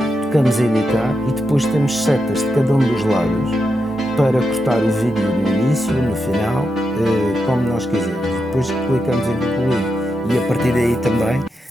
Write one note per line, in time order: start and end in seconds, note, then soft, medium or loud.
0.00 0.85 G2 medium
0.00 0.45 A3 medium
0.00 0.46 D4 medium
0.00 0.46 G4 medium
0.00 0.46 D5 medium
0.45 0.63 A3 medium
0.45 0.63 D4 medium
0.45 0.63 G4 medium
0.45 0.64 D5 medium
0.75 0.86 A3 medium
0.75 0.88 D4 medium
0.75 0.89 G4 medium
0.75 0.89 D5 medium
0.88 3.20 A1 medium
0.88 3.20 A2 medium
0.88 1.47 A3 medium
0.88 1.47 C4 medium
0.88 1.47 E4 medium
0.88 1.48 C5 medium
1.63 1.91 A3 medium
1.63 1.91 C4 medium
1.63 1.91 E4 medium
1.63 1.92 C5 medium
2.05 2.26 A3 medium
2.05 2.26 C4 medium
2.05 2.26 E4 medium
2.05 2.26 C5 medium
2.34 2.63 A3 medium
2.34 2.63 C4 medium
2.34 2.63 E4 medium
2.34 2.64 C5 medium
2.80 2.98 A3 medium
2.80 2.98 C4 medium
2.80 2.98 E4 medium
2.80 2.99 C5 medium
3.09 3.38 A3 medium
3.09 3.38 C4 medium
3.09 3.38 E4 medium
3.09 3.38 C5 medium
3.23 5.55 A1 medium
3.23 5.55 A2 medium
3.52 3.81 A3 medium
3.52 3.81 C4 medium
3.52 3.81 E4 medium
3.52 3.81 C5 medium
3.98 4.26 A3 medium
3.98 4.26 C4 medium
3.98 4.27 E4 medium
3.98 4.27 C5 medium
4.40 4.61 A3 medium
4.40 4.61 C4 medium
4.40 4.61 E4 medium
4.40 4.61 C5 medium
4.70 4.98 A3 medium
4.70 4.99 C4 medium
4.70 4.99 E4 medium
4.70 4.99 C5 medium
5.15 5.34 A3 medium
5.15 5.34 C4 medium
5.15 5.34 E4 medium
5.15 5.34 C5 medium
5.45 5.73 A3 medium
5.45 5.74 C4 medium
5.45 5.74 E4 medium
5.45 5.74 C5 medium
5.88 8.20 E2 medium
5.88 8.20 E3 medium
5.88 6.16 G3 medium
5.88 6.16 D4 medium
5.88 6.17 E4 medium
5.88 6.17 B4 medium
6.33 6.61 G3 medium
6.33 6.62 D4 medium
6.33 6.62 E4 medium
6.33 6.62 B4 medium
6.76 6.96 G3 medium
6.76 6.96 D4 medium
6.76 6.96 E4 medium
6.76 6.97 B4 medium
7.05 7.25 G3 medium
7.05 7.26 D4 medium
7.05 7.26 E4 medium
7.05 7.26 B4 medium
7.35 7.73 G3 medium
7.35 7.73 D4 medium
7.35 7.74 E4 medium
7.35 7.74 B4 medium
7.93 8.14 G3 medium
7.93 8.14 D4 medium
7.93 8.14 E4 medium
7.93 8.14 B4 medium
8.23 10.55 E2 medium
8.23 10.55 E3 medium
8.23 8.51 G3 medium
8.23 8.52 D4 medium
8.23 8.52 E4 medium
8.23 8.52 B4 medium
8.68 8.97 G3 medium
8.68 8.97 D4 medium
8.68 8.97 E4 medium
8.68 8.97 B4 medium
9.11 9.31 G3 medium
9.11 9.32 D4 medium
9.11 9.32 E4 medium
9.11 9.32 D5 medium
9.41 9.61 G3 medium
9.41 9.61 D4 medium
9.41 9.61 E4 medium
9.41 9.61 B4 medium
9.70 10.09 G3 medium
9.70 10.09 D4 medium
9.70 10.09 E4 medium
9.70 10.09 B4 medium
10.29 10.49 G3 medium
10.29 10.49 D4 medium
10.29 10.49 E4 medium
10.29 10.50 B4 medium
10.59 11.48 E2 medium
10.59 11.48 E3 medium
10.59 10.87 G3 medium
10.59 10.87 D4 medium
10.59 10.87 E4 medium
10.59 10.88 B4 medium
11.04 11.32 G3 medium
11.04 11.33 D4 medium
11.04 11.33 E4 medium
11.04 11.33 B4 medium